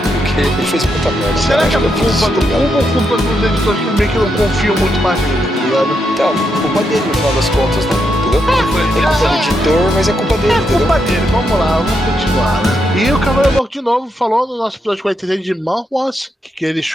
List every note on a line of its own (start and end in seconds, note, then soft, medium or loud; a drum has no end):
0.00 0.41 F#3 medium
0.00 0.82 A4 medium
0.00 0.52 F#5 loud
0.00 0.82 F#5 medium
0.00 0.82 C#6 medium
0.00 tambourine medium
0.04 0.53 F#1 loud
0.04 0.43 C#4 medium
0.04 0.44 F#4 loud
0.04 0.44 A4 loud
0.04 snare loud
0.04 closed hi-hat medium
0.42 0.80 F#3 medium
0.42 0.81 C#4 medium
0.42 0.82 F#4 medium
0.42 0.84 F#4 medium
0.42 0.82 A4 medium
0.42 1.74 E5 medium
0.42 closed hi-hat medium
0.42 tambourine medium
0.63 0.82 C#4 medium
0.63 0.82 F#4 medium
0.63 0.81 A4 medium
0.63 tambourine soft
0.81 1.08 E1 medium
0.81 1.59 E3 medium
0.81 1.19 G#3 medium
0.81 1.21 B3 medium
0.81 1.21 E4 loud
0.81 1.22 G#4 loud
0.81 kick loud
0.81 tambourine soft
0.81 crash loud
0.85 3.97 E4 medium
0.85 1.62 G#4 loud
0.85 3.96 B4 medium
1.21 1.59 G#3 medium
1.21 1.42 B3 medium
1.21 1.41 E4 medium
1.21 1.40 G#4 medium
1.21 closed hi-hat medium
1.21 tambourine medium
1.25 1.48 E1 medium
1.41 1.61 B3 medium
1.41 1.61 E4 medium
1.41 1.61 G#4 medium
1.41 tambourine soft
1.60 1.87 E1 loud
1.60 2.20 E3 medium
1.60 1.99 G#3 loud
1.60 1.83 B3 loud
1.60 1.82 E4 medium
1.60 1.80 G#4 loud
1.60 2.02 G#4 medium
1.60 snare loud
1.60 closed hi-hat loud
1.60 tambourine loud
1.74 2.40 D#5 medium
1.81 2.00 B3 medium
1.81 2.01 E4 medium
1.81 2.02 G#4 medium
1.81 tambourine soft
2.00 2.26 E1 medium
2.00 2.60 G#3 medium
2.00 2.23 B3 medium
2.00 2.22 E4 medium
2.00 2.42 F#4 medium
2.00 2.20 G#4 medium
2.00 closed hi-hat medium
2.00 tambourine medium
2.21 2.62 B3 medium
2.21 2.60 E4 medium
2.21 2.58 G#4 medium
2.40 2.65 E1 medium
2.40 3.21 E4 medium
2.40 3.19 D#5 medium
2.40 kick loud
2.40 closed hi-hat loud
2.40 tambourine soft
2.59 2.79 B3 medium
2.59 2.79 E4 medium
2.59 2.80 G#4 medium
2.59 tambourine soft
2.78 3.04 E2 medium
2.78 3.19 G#3 medium
2.78 2.99 B3 medium
2.78 2.98 E4 medium
2.78 2.97 G#4 medium
2.78 closed hi-hat medium
2.98 3.20 B3 medium
2.98 3.21 E4 medium
2.98 3.21 G#4 medium
2.98 tambourine medium
3.18 3.68 G#1 medium
3.18 3.96 E3 medium
3.18 3.57 G#3 loud
3.18 3.58 B3 medium
3.18 3.59 E4 loud
3.18 3.60 G#4 medium
3.18 3.30 D#5 loud
3.18 snare loud
3.18 closed hi-hat medium
3.18 tambourine medium
3.30 3.98 E5 loud
3.57 3.96 G#3 medium
3.57 3.97 B3 medium
3.57 3.97 E4 medium
3.57 3.99 F#4 medium
3.57 closed hi-hat medium
3.57 tambourine medium
3.61 3.97 G#4 medium
3.78 3.97 B3 medium
3.78 3.97 E4 medium
3.78 3.96 G#4 medium
3.78 tambourine soft
3.97 4.22 F#1 medium
3.97 4.36 F#3 medium
3.97 4.37 C#4 medium
3.97 4.38 F#4 medium
3.97 7.11 A4 medium
3.97 4.39 A4 medium
3.97 5.61 F#5 medium
3.97 5.55 F#5 medium
3.97 5.55 C#6 medium
3.97 kick loud
3.97 closed hi-hat loud
4.01 5.56 G#5 medium
4.17 tambourine soft
4.37 4.63 F#1 medium
4.37 4.75 F#3 medium
4.37 4.59 C#4 medium
4.37 4.58 F#4 medium
4.37 4.56 A4 medium
4.37 closed hi-hat medium
4.37 tambourine medium
4.57 4.76 C#4 medium
4.57 4.77 F#4 medium
4.57 4.78 A4 medium
4.57 tambourine soft
4.76 5.02 F#1 medium
4.76 5.13 F#3 medium
4.76 4.98 C#4 loud
4.76 4.96 F#4 loud
4.76 4.94 A4 loud
4.76 5.17 G#5 medium
4.76 snare loud
4.76 closed hi-hat loud
4.76 tambourine loud
4.96 5.14 C#4 medium
4.96 5.15 F#4 medium
4.96 5.16 A4 medium
5.14 5.41 F#1 medium
5.14 5.53 F#3 medium
5.14 5.36 C#4 medium
5.14 5.35 F#4 medium
5.14 5.57 F#4 medium
5.14 5.33 A4 medium
5.14 closed hi-hat medium
5.14 tambourine medium
5.34 5.53 C#4 medium
5.34 5.54 F#4 medium
5.34 5.53 A4 medium
5.34 tambourine soft
5.54 5.93 A3 loud
5.54 5.76 C#4 medium
5.54 5.74 E4 medium
5.54 6.35 E4 medium
5.54 5.73 A4 medium
5.54 6.71 C#5 medium
5.59 7.14 C#5 medium
5.59 7.14 E5 medium
5.59 7.14 C#6 medium
5.74 5.94 C#4 medium
5.74 5.95 E4 medium
5.74 5.96 A4 medium
5.94 6.32 A3 medium
5.94 6.16 C#4 medium
5.94 6.14 E4 medium
5.94 6.13 A4 medium
6.14 6.33 C#4 medium
6.14 6.34 E4 medium
6.14 6.34 A4 medium
6.33 6.72 A3 medium
6.33 6.73 C#4 medium
6.33 6.74 E4 loud
6.33 6.75 A4 medium
6.33 snare medium
6.55 snare medium
6.73 7.11 A3 medium
6.73 7.12 C#4 medium
6.73 7.12 E4 medium
6.73 7.14 F#4 medium
6.73 7.12 A4 medium
6.73 snare medium
6.94 7.13 C#4 medium
6.94 7.13 E4 medium
6.94 7.12 A4 medium
6.94 snare medium
7.13 7.43 A1 loud
7.13 8.32 A2 medium
7.13 7.91 E3 loud
7.13 13.41 A3 medium
7.13 7.92 A3 medium
7.13 7.93 C#4 medium
7.13 7.94 E4 loud
7.13 7.54 A4 medium
7.13 7.93 B4 loud
7.13 10.27 E5 medium
7.13 13.59 G#5 medium
7.13 10.27 C#6 medium
7.13 kick loud
7.13 crash loud
7.52 7.82 A1 medium
7.52 7.89 B4 medium
7.52 kick loud
7.52 closed hi-hat medium
7.52 tambourine medium
7.72 closed hi-hat soft
7.90 8.21 A1 loud
7.90 8.72 E3 medium
7.90 8.72 A3 medium
7.90 8.73 C#4 medium
7.90 8.68 C#5 loud
7.90 snare loud
7.90 closed hi-hat loud
7.90 tambourine medium
7.94 8.74 E4 medium
7.94 8.71 A4 medium
8.13 closed hi-hat soft
8.32 8.61 A1 medium
8.32 kick medium
8.32 closed hi-hat medium
8.32 tambourine medium
8.52 closed hi-hat soft
8.70 9.29 A1 loud
8.70 9.90 A2 loud
8.70 9.50 E3 loud
8.70 9.50 A3 loud
8.70 9.11 G#4 medium
8.70 9.30 C#5 loud
8.70 closed hi-hat loud
8.70 tambourine medium
8.74 9.52 C#4 loud
8.74 9.53 E4 loud
8.91 closed hi-hat medium
8.91 tambourine soft
9.11 9.90 A4 medium
9.11 closed hi-hat medium
9.30 9.52 B4 loud
9.48 10.07 E1 loud
9.48 10.28 E3 medium
9.48 10.27 A3 medium
9.48 10.27 E5 loud
9.48 snare loud
9.48 closed hi-hat loud
9.48 tambourine medium
9.53 10.28 C#4 medium
9.53 10.31 E4 medium
9.70 closed hi-hat medium
9.70 tambourine soft
9.88 10.28 B4 medium
9.88 snare soft
9.88 closed hi-hat medium
9.88 tambourine medium
10.28 10.58 F#1 loud
10.28 11.06 F#3 medium
10.28 11.07 A3 loud
10.28 11.08 C#4 loud
10.28 11.09 F#4 loud
10.28 11.08 B4 loud
10.28 11.86 E5 loud
10.28 13.42 F#5 medium
10.28 13.42 E6 medium
10.28 kick loud
10.28 closed hi-hat loud
10.50 closed hi-hat soft
10.67 10.97 F#1 medium
10.67 closed hi-hat medium
10.67 tambourine medium
10.89 kick medium
10.89 closed hi-hat soft
11.06 11.37 F#1 loud
11.06 11.85 F#3 medium
11.06 11.86 A3 medium
11.06 11.86 C#4 medium
11.06 11.88 F#4 medium
11.06 11.88 A4 medium
11.06 snare loud
11.06 closed hi-hat loud
11.06 tambourine medium
11.28 kick medium
11.28 closed hi-hat soft
11.47 11.77 E1 medium
11.47 closed hi-hat medium
11.47 tambourine medium
11.68 closed hi-hat soft
11.86 12.16 E1 medium
11.86 12.64 F#3 medium
11.86 12.64 A3 loud
11.86 12.66 C#4 medium
11.86 12.66 F#4 loud
11.86 12.27 G#4 loud
11.86 13.01 F#5 medium
11.86 closed hi-hat loud
11.86 tambourine medium
12.26 12.55 F#1 medium
12.26 13.06 A4 medium
12.26 closed hi-hat medium
12.46 closed hi-hat soft
12.64 12.94 F#2 loud
12.64 13.42 F#3 medium
12.64 13.42 A3 medium
12.64 13.43 C#4 medium
12.64 13.43 F#4 medium
12.64 snare loud
12.64 closed hi-hat medium
12.64 tambourine loud
12.85 tambourine soft
13.04 13.34 E1 medium
13.04 13.45 B4 medium
13.04 closed hi-hat medium
13.04 tambourine medium
13.24 closed hi-hat soft
13.44 13.59 E1 medium
13.44 13.59 E3 medium
13.44 13.59 G#3 medium
13.44 13.59 B3 loud
13.44 13.59 E4 loud
13.44 13.59 E4 medium
13.44 13.59 B4 loud
13.44 13.59 G#5 loud
13.44 kick loud
13.44 crash medium
13.48 13.59 B4 medium
13.48 13.59 D#6 medium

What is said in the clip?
Porque ele fez muita merda. Será cara. que, é, que é culpa isso, do tá cubo ou culpa dos editores que meio que não confiam muito mais nele, tá ligado? Então, culpa dele no final das contas, né? Entendeu? É, é culpa do editor, mas é culpa dele, é entendeu? É culpa dele, vamos lá, vamos continuar, né? E o Cavaleiro Morto de novo falou no nosso episódio 43 de Manhwas, que aqueles